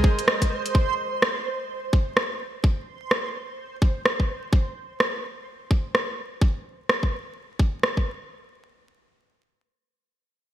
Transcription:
0.00 0.75 G#3 medium
0.00 0.75 G#4 medium
0.00 0.75 A#4 medium
0.00 0.75 C5 medium
0.00 4.54 C5 medium
0.00 0.75 D#5 medium
0.00 kick loud
0.19 closed hi-hat medium
0.28 cross-stick loud
0.42 kick medium
0.42 closed hi-hat soft
0.66 closed hi-hat medium
0.75 kick loud
1.22 cross-stick loud
1.93 kick loud
2.17 cross-stick medium
2.64 kick loud
3.11 cross-stick medium
3.82 kick medium
4.06 cross-stick medium
4.20 kick medium
4.53 kick loud
5.00 cross-stick medium
5.71 kick medium
5.95 cross-stick medium
6.41 kick loud
6.89 cross-stick medium
7.03 kick medium
7.59 kick medium
7.83 cross-stick medium
7.97 kick medium

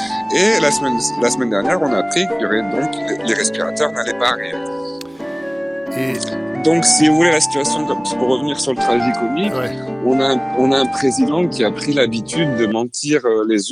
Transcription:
0.00 0.69 A1 medium
0.00 0.71 A2 medium
0.00 0.28 G3 soft
0.00 0.28 C4 soft
0.00 0.28 D#4 medium
0.09 1.38 A5 loud
0.51 1.14 A3 medium
0.51 1.15 C4 medium
0.51 1.15 F#4 medium
0.73 1.58 D2 medium
0.73 1.60 D3 medium
1.17 1.47 A3 soft
1.17 1.48 C4 medium
1.17 1.48 F#4 medium
1.61 2.47 G1 medium
1.61 2.49 G3 medium
1.61 2.06 D4 medium
1.61 2.06 F4 medium
1.61 2.07 A#4 medium
1.61 1.70 G5 loud
1.87 2.33 F5 medium
2.29 2.70 D4 medium
2.29 2.71 F4 medium
2.29 2.71 A#4 medium
2.29 2.53 E5 medium
2.51 3.37 D2 loud
2.51 3.39 D3 soft
2.51 3.00 F5 medium
2.74 3.15 D4 medium
2.74 3.15 F4 medium
2.74 3.15 A#4 medium
2.98 3.20 E5 loud
3.18 4.04 C#4 medium
3.18 4.04 G4 medium
3.18 4.04 B4 medium
3.18 3.43 D5 medium
3.41 4.26 A1 medium
3.41 4.28 A3 medium
3.41 3.66 C#5 medium
3.64 4.10 E5 medium
4.08 4.49 C#4 medium
4.08 4.49 G4 medium
4.08 4.49 B4 medium
4.08 4.75 C#5 medium
4.30 5.15 E2 medium
4.30 5.17 E3 medium
4.52 5.16 C#4 medium
4.52 5.16 G4 medium
4.52 5.16 B4 medium
5.19 6.05 D2 medium
5.19 6.06 D3 medium
5.19 5.82 F#3 medium
5.19 5.83 C#4 medium
5.19 5.83 E4 medium
5.19 5.44 D5 medium
5.43 5.87 C#5 medium
5.86 6.27 F#3 medium
5.86 6.27 C#4 medium
5.86 6.27 E4 medium
5.86 6.12 E5 medium
6.09 6.94 A1 medium
6.09 6.96 A2 medium
6.09 6.57 D5 medium
6.31 6.72 F#3 medium
6.31 6.72 C#4 medium
6.31 6.72 E4 medium
6.55 7.02 F#5 loud
6.76 7.61 E3 medium
6.76 7.61 A#3 medium
6.76 7.62 D4 medium
6.97 7.83 C2 medium
6.97 7.85 C3 medium
6.97 7.24 G5 loud
7.23 8.55 A5 medium
7.64 8.05 E3 medium
7.64 8.05 A#3 medium
7.64 8.06 D4 medium
7.86 8.71 G2 loud
7.86 8.74 G2 medium
8.10 8.73 E3 medium
8.10 8.73 A#3 medium
8.10 8.73 D4 medium
8.76 9.61 F2 medium
8.76 9.63 F3 medium
8.76 9.39 A3 medium
8.76 9.40 D4 medium
8.76 9.40 G4 medium
8.76 9.01 G5 loud
9.00 9.45 F5 loud
9.42 9.84 A3 medium
9.42 9.84 D4 medium
9.42 9.84 G4 medium
9.42 9.88 E5 medium
9.65 10.50 C2 medium
9.65 10.52 C3 medium
9.86 10.28 A3 medium
9.86 10.28 D4 medium
9.86 10.28 G4 medium
10.10 10.34 F5 loud
10.31 11.17 D#3 medium
10.31 11.18 A3 medium
10.31 11.18 D4 medium
10.31 11.21 G5 loud
10.53 11.39 F2 medium
10.53 11.41 F2 medium
11.21 11.62 D#3 medium
11.21 11.62 A3 medium
11.21 11.62 D4 medium
11.43 12.29 C2 loud
11.43 12.30 C3 medium
11.65 12.29 D#3 medium
11.65 12.29 A3 medium
11.65 12.29 D4 medium
12.32 12.72 E2 medium
12.32 12.72 E3 medium
12.32 12.72 B3 medium
12.32 12.72 D4 medium
12.32 12.72 G4 medium
12.32 12.72 D5 loud
12.32 kick medium
12.32 closed hi-hat medium
12.55 closed hi-hat soft

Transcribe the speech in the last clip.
Et la semaine la semaine dernière, on a appris qu'il y aurait donc les, respirateurs n'allaient pas arriver. Et Donc si vous voulez la situation, comme pour revenir sur le tragicomique, ouais. on a un, on a un président qui a pris l'habitude de mentir euh, les